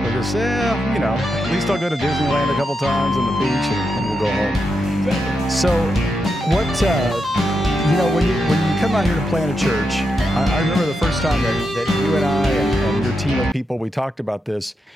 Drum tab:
HH |----------------|----------------|o-o-o-o-o-o-o-o-|o-o-o-o-o-o-o-o-|
SD |----------------|----------------|----o-------o---|----o-------o---|
T2 |----------------|----------------|----------------|----------------|
FT |----------------|----------------|----------------|----------------|
BD |----------------|----------------|o-------o-o---o-|o-----o---o-----|

HH |o-o-o-o-o-o-o-o-|o-o-o-o-o-o-----|
SD |----o-------o---|----o-------o---|
T2 |----------------|--------------o-|
FT |----------------|---------------o|
BD |o-------o-o---o-|o-------o-o-----|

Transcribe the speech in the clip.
We're just, eh, you know, at least I'll go to Disneyland a couple times and the beach and then we'll go home. Exactly. So what, uh, you know, when you, when you come out here to plant a church, I, I remember the first time that that you and I and and your team of people we talked about this.